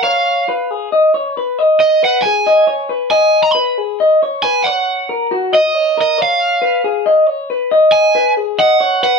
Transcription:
<<
  \new Staff \with { instrumentName = "Overdriven electric guitar" } { \time 7/8 \key aes \dorian \tempo 4 = 137 f''2 r4. | r8 ees''8 ges''8 aes''2 | aes''8. bes''16 ces'''2 aes''8 | ges''4. r8 ees''4 ees''8 |
f''2~ f''8 r4 | r8 aes''4 r8 ges''4 ges''8 | }
  \new Staff \with { instrumentName = "Clean electric guitar" } { \time 7/8 \key aes \dorian des''4 ces''8 aes'8 ees''8 des''8 ces''8 | ees''4 ces''8 aes'8 ees''8 des''8 ces''8 | ees''4 ces''8 aes'8 ees''8 des''8 ces''8 | des''4 bes'8 ges'8 ees''8 des''8 bes'8 |
des''4 ces''8 aes'8 ees''8 des''8 ces''8 | ees''4 ces''8 aes'8 ees''8 des''8 ces''8 | }
>>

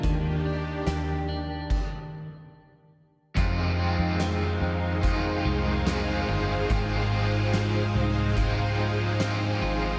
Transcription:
<<
  \new Staff \with { instrumentName = "String machine" } { \time 4/4 \key f \dorian \tempo 4 = 72 << { <bes d' g'>2 r2 | <aes' c'' f''>1~ | <aes' c'' f''>1 | } \\ { ees2 r2 | ees'1 | ees'1 | } >> }
  \new Staff \with { instrumentName = "Clean electric guitar" } { \time 4/4 \key f \dorian ees8 d'8 g'8 d'8 r2 | <f, f'>8 c'8 aes8 c'8 f'8 aes8 c'8 f'8 | <aes, f'>8 c'8 aes8 c'8 f'8 aes8 c'8 f'8 | }
  \new Staff \with { instrumentName = "Overdriven electric guitar" } { \clef bass \time 4/4 \key f \dorian r1 | <f, c ees aes c' f'>8 <ees aes c' f'>4. <ees aes c' f'>4 <ees aes c' f'>4 | <aes, ees f aes c' f'>8 <f aes c' f'>4. <f aes c' f'>4 <f aes c' f'>4 | }
  \new Staff \with { instrumentName = "Fingered electric bass" } { \clef bass \time 4/4 \key f \dorian ees,4 ees,4 r2 | f,8. f,8. f,8. r16 c,4 g,,8 | aes,,4. c,2 aes,,8 | }
  \new DrumStaff \with { instrumentName = "Drums" } \drummode { \time 4/4 <hh bd>4 <hh sn>4 <cymc bd>4 r4 | <hh bd>4 <hh sn tamb>4 <hh bd>4 <hh sn tamb>4 | <hh bd>4 <hh sn tamb>4 <hh bd>4 <hh sn tamb>4 | }
>>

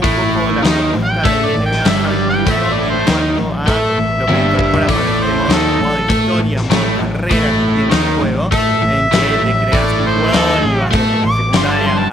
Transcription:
<<
  \new Staff \with { instrumentName = "Harmonica" } { \time 4/4 \key a \minor \tempo 4 = 99 r4 \tuplet 3/2 { r4 g''8 e''8 d''8 g''8 e''8 d''8 g''8 } | \tuplet 3/2 { e''8 d''8 c''8~ } c''16 r8. e''2 | d''8 c''8 a'4 r2 | r2 e''2 |
d''8 c''8 a'4 r8 d'''8 c'''16 a''16 c'''16 a''16 | }
  \new Staff \with { instrumentName = "Overdriven electric guitar" } { \clef bass \time 4/4 \key a \minor <a, a>4 <dis dis'>8 a,8 <a a'>8 a,8 <g, g>4 | <a, a>4 <dis dis'>8 a,8 <a a'>8 a,8 <g, g>4 | <a, a>4 <dis dis'>8 a,8 <a a'>8 a,8 <a, a>8 a,8 | <a, a>4 <dis dis'>8 a,8 <a a'>8 a,8 <a, a>8 a,8 |
<a, a>4 <dis dis'>8 a,8 <a a'>8 a,8 <g, g>4 | }
  \new Staff \with { instrumentName = "Fingered electric bass" } { \clef bass \time 4/4 \key a \minor a,,4 dis,8 a,,8 a,8 a,,8 g,,4 | a,,4 dis,8 a,,8 a,8 a,,8 g,,4 | a,,4 dis,8 a,,8 a,8 a,,8 a,,8 a,,8 | a,,4 dis,8 a,,8 a,8 a,,8 a,,8 a,,8 |
a,,4 dis,8 a,,8 a,8 a,,8 g,,4 | }
  \new DrumStaff \with { instrumentName = "Drums" } \drummode { \time 4/4 <hho bd>4 <hho sn>4 <hho bd>8. sn16 <hho sn>4 | <hho bd>4 <hho sn>4 <hho bd>4 tommh8 bd16 tomfh16 | <hho bd>4 <hho sn>4 <hho bd>8. sn16 <hho sn>4 | <hho bd>4 <hho sn>4 <hho bd>4 <hho sn>4 |
<hho bd>4 <hho sn>16 sn8. <hho bd>4 <hho sn>4 | }
>>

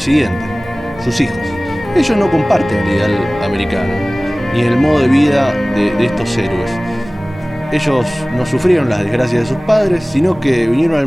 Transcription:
<<
  \new Staff \with { instrumentName = "Cello" } { \time 4/4 \key ees \major \tempo 4 = 65 f'4 bes'4 aes'4 bes'8 aes'8 | g'4 f'4 ees'4 g'8 f'8 | ees'2. r4 | }
  \new Staff \with { instrumentName = "Cello" } { \time 4/4 \key ees \major bes4 bes8 d'8 c'2 | bes8 d'8 c'8 bes8 c'8 c'8 bes4 | g2.~ g8 r8 | }
  \new Staff \with { instrumentName = "Cello" } { \clef bass \time 4/4 \key ees \major f,16 aes,16 bes,16 d16 bes,16 aes,16 f,16 aes,16 bes,16 d16 bes,16 aes,16 f,16 aes,16 bes,16 d16 | ees,16 g,16 bes,16 ees16 bes,16 g,16 ees,16 g,16 aes,16 c16 ees16 f16 bes,16 d16 f16 aes16 | g,16 bes,16 ees16 g16 ees16 bes,16 g,16 bes,16 ees16 g16 ees16 bes,16 g,16 bes,16 ees16 g16 | }
  \new Staff \with { instrumentName = "Cello" } { \clef bass \time 4/4 \key ees \major f,1 | g,2 aes,4 bes,4 | ees1 | }
>>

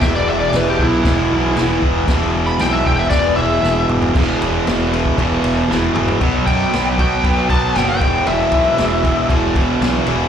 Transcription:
<<
  \new Staff \with { instrumentName = "Electric slide guitar" } { \time 4/4 \key b \dorian \tempo 4 = 117 e''16 d''16 e''16 d''16 b'16 g'16 e'2 r8 | r8. b''16 g''16 e''16 g''16 e''16 d''8 e''4 r8 | r1 | r8 g''4 g''4 a''8 g''16 g''8. |
e''2 r2 | }
  \new Staff \with { instrumentName = "Distorted electric guitar" } { \clef bass \time 4/4 \key b \dorian <e, b, e>8 <b, e>8 <e, b, e>8 <b, e>8 <e, b, e>8 <b, e>8 <e, b, e>4 | <e, b, e>8 <b, e>8 <e, b, e>8 <b, e>8 <e, b, e>8 <b, e>8 <e, b, e>4 | <e, b, e>8 <b, e>8 <e, b, e>8 <b, e>8 <e, b, e>4 <e, b, e>8 <b, e>8 | <b, fis b>8 <b, fis b>8 <b, fis b>8 <b, fis b>8 <b, fis b>8 <b, fis b>8 <b, fis b>8 <e, b, e>8 |
<e, b, e>8 <e, b, e>8 <e, b, e>8 <e, b, e>8 <e, b, e>8 <e, b, e>8 <e, b, e>8 <e, b, e>8 | }
  \new Staff \with { instrumentName = "Fingered electric bass" } { \clef bass \time 4/4 \key b \dorian e,,8 e,,8 e,,8 b,,8 e,,8 b,,8 e,,8 e,,8 | e,,4 b,,8 e,,8 e,,8 e,,8 e,,8 e,,8 | e,,8 e,,8 e,,4 e,,8 e,,8 e,,8 e,,8 | b,,8 fis,8 b,,4 b,,4 fis,,8 e,,8 |
e,,8 b,,8 e,,4 e,,4 b,,8 e,,8 | }
  \new DrumStaff \with { instrumentName = "Drums" } \drummode { \time 4/4 <cymc bd sn>4 <cymc sn>8 bd8 <cymc bd sn>4 <cymc sn>8 bd8 | <cymc bd sn>4 <cymc sn>8 bd8 <cymc bd sn>4 sn8 toml16 tomfh16 | <cymc bd>8 cymr8 <cymr sn>8 cymr16 bd16 <bd cymr>8 cymr8 sn8 toml16 tomfh16 | <bd cymr>8 <bd cymr>8 <cymr sn>8 <bd cymr>8 <bd cymr>8 <bd cymr>8 <cymr sn>8 <bd cymr>8 |
cymr8 <bd cymr>8 <cymr sn>8 <bd cymr>8 <bd cymr>8 <bd cymr>8 <cymr sn>8 cymr8 | }
>>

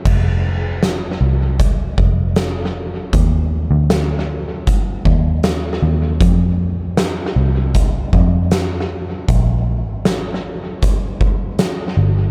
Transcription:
<<
  \new Staff \with { instrumentName = "Picked electric bass" } { \clef bass \time 4/4 \key f \dorian \tempo 4 = 78 f,,4. c,4 f,,4. | ees,8. d,4.~ d,16 ees,4 ees,8 | f,4. c,4 f,4. | bes,,8. aes,,4.~ aes,,16 r4 g,,8 | }
  \new DrumStaff \with { instrumentName = "Drums" } \drummode { \time 4/4 <cymc bd>4 <hh sn>4 <hh bd>8 bd8 <hh sn>4 | <hh bd>4 <hh sn>4 <hh bd>8 bd8 <hh sn>4 | <hh bd>4 <hh sn>4 <hh bd>8 bd8 <hh sn>4 | <hh bd>4 <hh sn>4 <hh bd>8 bd8 <hh sn>4 | }
>>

